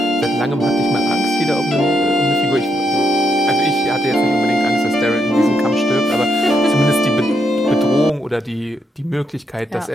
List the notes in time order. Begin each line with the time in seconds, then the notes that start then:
Already playing: G3 A#3 D4 F4 A4 F5
0.22 G5
0.58 G3 A#3 D4 F4 G5
0.63 G4
1.71 E5
1.76 G3 C4 D4 F4 F5
1.80 A#4
2.57 G5
2.93 G3 C4 D4 F4
2.98 G4
4.11 A3 C4 D4 F4 F5
4.15 A4
4.93 D5
5.28 A3 C4 D4 F4 C5
5.33 A4
5.72 D5
6.11 F5
6.46 A3 C4 D4 F4
6.51 A4 D5
7.22 B4
7.29 C5
7.64 A3 C4 D4 F4 D5
7.69 C5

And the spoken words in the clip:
seit langem hatte ich mal Angst wieder um, einen, äh, um eine Figur. Ich, also ich hatte jetzt nicht unbedingt Angst, dass Daryl in diesem Kampf stirbt, aber zumindest die Be Bedrohung oder die, die Möglichkeit, dass Ja.